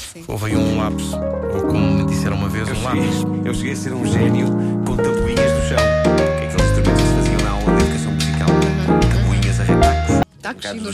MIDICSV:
0, 0, Header, 1, 4, 480
1, 0, Start_track
1, 0, Tempo, 404313
1, 616, Time_signature, 3, 2, 24, 8
1, 12145, End_track
2, 0, Start_track
2, 0, Title_t, "Grand piano"
2, 0, Program_c, 0, 0
2, 599, Note_on_c, 0, 39, 37
2, 614, Note_on_c, 0, 51, 35
2, 615, Note_on_c, 0, 55, 35
2, 630, Note_on_c, 0, 61, 45
2, 1342, Note_on_c, 0, 75, 36
2, 1448, Note_on_c, 0, 73, 39
2, 1489, Note_off_c, 0, 75, 0
2, 1584, Note_on_c, 0, 72, 38
2, 1619, Note_off_c, 0, 73, 0
2, 1699, Note_on_c, 0, 70, 40
2, 1800, Note_off_c, 0, 72, 0
2, 1834, Note_on_c, 0, 67, 43
2, 1900, Note_off_c, 0, 70, 0
2, 1944, Note_on_c, 0, 63, 44
2, 1975, Note_off_c, 0, 67, 0
2, 1978, Note_off_c, 0, 39, 0
2, 1996, Note_on_c, 0, 39, 45
2, 2018, Note_off_c, 0, 51, 0
2, 2036, Note_on_c, 0, 51, 39
2, 2055, Note_off_c, 0, 55, 0
2, 2063, Note_off_c, 0, 61, 0
2, 2085, Note_on_c, 0, 55, 44
2, 2107, Note_off_c, 0, 63, 0
2, 2124, Note_on_c, 0, 61, 52
2, 3466, Note_off_c, 0, 39, 0
2, 3474, Note_off_c, 0, 51, 0
2, 3474, Note_on_c, 0, 44, 42
2, 3492, Note_on_c, 0, 51, 42
2, 3510, Note_on_c, 0, 54, 38
2, 3511, Note_off_c, 0, 55, 0
2, 3530, Note_off_c, 0, 61, 0
2, 3531, Note_on_c, 0, 59, 47
2, 4744, Note_off_c, 0, 51, 0
2, 4762, Note_on_c, 0, 51, 39
2, 4797, Note_on_c, 0, 56, 42
2, 4886, Note_on_c, 0, 46, 49
2, 4926, Note_off_c, 0, 44, 0
2, 4932, Note_off_c, 0, 51, 0
2, 4932, Note_on_c, 0, 53, 45
2, 4944, Note_off_c, 0, 54, 0
2, 4949, Note_off_c, 0, 56, 0
2, 4954, Note_off_c, 0, 59, 0
2, 4976, Note_on_c, 0, 56, 45
2, 5016, Note_on_c, 0, 62, 53
2, 5919, Note_on_c, 0, 70, 64
2, 6352, Note_off_c, 0, 46, 0
2, 6375, Note_off_c, 0, 53, 0
2, 6379, Note_on_c, 0, 73, 82
2, 6397, Note_off_c, 0, 56, 0
2, 6403, Note_off_c, 0, 70, 0
2, 6417, Note_off_c, 0, 62, 0
2, 6855, Note_on_c, 0, 75, 91
2, 6873, Note_off_c, 0, 73, 0
2, 7181, Note_on_c, 0, 53, 60
2, 7188, Note_on_c, 0, 58, 57
2, 7199, Note_on_c, 0, 63, 53
2, 7201, Note_on_c, 0, 67, 63
2, 7325, Note_off_c, 0, 53, 0
2, 7329, Note_off_c, 0, 58, 0
2, 7334, Note_off_c, 0, 63, 0
2, 7336, Note_off_c, 0, 67, 0
2, 7344, Note_on_c, 0, 73, 79
2, 7351, Note_off_c, 0, 75, 0
2, 7827, Note_on_c, 0, 72, 65
2, 7835, Note_off_c, 0, 73, 0
2, 8149, Note_on_c, 0, 48, 59
2, 8152, Note_on_c, 0, 53, 53
2, 8158, Note_on_c, 0, 58, 52
2, 8166, Note_on_c, 0, 63, 65
2, 8269, Note_off_c, 0, 72, 0
2, 8753, Note_off_c, 0, 48, 0
2, 8754, Note_off_c, 0, 53, 0
2, 8757, Note_off_c, 0, 58, 0
2, 8761, Note_off_c, 0, 63, 0
2, 9102, Note_on_c, 0, 53, 59
2, 9110, Note_on_c, 0, 58, 49
2, 9118, Note_on_c, 0, 63, 48
2, 9121, Note_on_c, 0, 67, 61
2, 9246, Note_off_c, 0, 53, 0
2, 9250, Note_off_c, 0, 58, 0
2, 9254, Note_off_c, 0, 63, 0
2, 9255, Note_off_c, 0, 67, 0
2, 10060, Note_on_c, 0, 53, 55
2, 10068, Note_on_c, 0, 58, 54
2, 10077, Note_on_c, 0, 63, 52
2, 10081, Note_on_c, 0, 67, 64
2, 10205, Note_off_c, 0, 53, 0
2, 10209, Note_off_c, 0, 58, 0
2, 10213, Note_off_c, 0, 63, 0
2, 10215, Note_off_c, 0, 67, 0
2, 10541, Note_on_c, 0, 53, 62
2, 10548, Note_on_c, 0, 58, 54
2, 10557, Note_on_c, 0, 63, 54
2, 10567, Note_on_c, 0, 68, 69
2, 10685, Note_off_c, 0, 53, 0
2, 10689, Note_off_c, 0, 58, 0
2, 10693, Note_off_c, 0, 63, 0
2, 10698, Note_off_c, 0, 68, 0
2, 11501, Note_on_c, 0, 53, 53
2, 11501, Note_on_c, 0, 58, 49
2, 11514, Note_on_c, 0, 63, 46
2, 11523, Note_on_c, 0, 67, 60
2, 11645, Note_off_c, 0, 53, 0
2, 11645, Note_off_c, 0, 58, 0
2, 11651, Note_off_c, 0, 63, 0
2, 11653, Note_on_c, 0, 77, 80
2, 11656, Note_off_c, 0, 67, 0
2, 11975, Note_on_c, 0, 46, 56
2, 11978, Note_on_c, 0, 51, 53
2, 11991, Note_on_c, 0, 56, 51
2, 11997, Note_on_c, 0, 61, 65
2, 12122, Note_off_c, 0, 46, 0
2, 12124, Note_off_c, 0, 51, 0
2, 12130, Note_off_c, 0, 56, 0
2, 12133, Note_off_c, 0, 61, 0
2, 12145, Note_off_c, 0, 77, 0
2, 12145, End_track
3, 0, Start_track
3, 0, Title_t, "Upright bass"
3, 0, Program_c, 1, 32
3, 6371, Note_on_c, 1, 39, 76
3, 7767, Note_off_c, 1, 39, 0
3, 7810, Note_on_c, 1, 32, 83
3, 9206, Note_off_c, 1, 32, 0
3, 9252, Note_on_c, 1, 39, 80
3, 10647, Note_off_c, 1, 39, 0
3, 10695, Note_on_c, 1, 34, 80
3, 11608, Note_off_c, 1, 34, 0
3, 11654, Note_on_c, 1, 39, 63
3, 12101, Note_off_c, 1, 39, 0
3, 12145, End_track
4, 0, Start_track
4, 0, Title_t, "Drums"
4, 6371, Note_on_c, 9, 51, 48
4, 6489, Note_off_c, 9, 51, 0
4, 6863, Note_on_c, 9, 44, 44
4, 6863, Note_on_c, 9, 51, 55
4, 6982, Note_off_c, 9, 44, 0
4, 6982, Note_off_c, 9, 51, 0
4, 7175, Note_on_c, 9, 51, 35
4, 7294, Note_off_c, 9, 51, 0
4, 7333, Note_on_c, 9, 51, 46
4, 7452, Note_off_c, 9, 51, 0
4, 7816, Note_on_c, 9, 51, 48
4, 7935, Note_off_c, 9, 51, 0
4, 8129, Note_on_c, 9, 51, 38
4, 8248, Note_off_c, 9, 51, 0
4, 8293, Note_on_c, 9, 44, 47
4, 8293, Note_on_c, 9, 51, 52
4, 8412, Note_off_c, 9, 44, 0
4, 8412, Note_off_c, 9, 51, 0
4, 8612, Note_on_c, 9, 51, 39
4, 8731, Note_off_c, 9, 51, 0
4, 8772, Note_on_c, 9, 51, 52
4, 8891, Note_off_c, 9, 51, 0
4, 9256, Note_on_c, 9, 51, 50
4, 9374, Note_off_c, 9, 51, 0
4, 9737, Note_on_c, 9, 44, 51
4, 9737, Note_on_c, 9, 51, 54
4, 9856, Note_off_c, 9, 44, 0
4, 9856, Note_off_c, 9, 51, 0
4, 10061, Note_on_c, 9, 51, 38
4, 10180, Note_off_c, 9, 51, 0
4, 10232, Note_on_c, 9, 51, 46
4, 10351, Note_off_c, 9, 51, 0
4, 10707, Note_on_c, 9, 51, 51
4, 10826, Note_off_c, 9, 51, 0
4, 11187, Note_on_c, 9, 51, 47
4, 11306, Note_off_c, 9, 51, 0
4, 11668, Note_on_c, 9, 44, 50
4, 11668, Note_on_c, 9, 51, 54
4, 11787, Note_off_c, 9, 44, 0
4, 11787, Note_off_c, 9, 51, 0
4, 12145, End_track
0, 0, End_of_file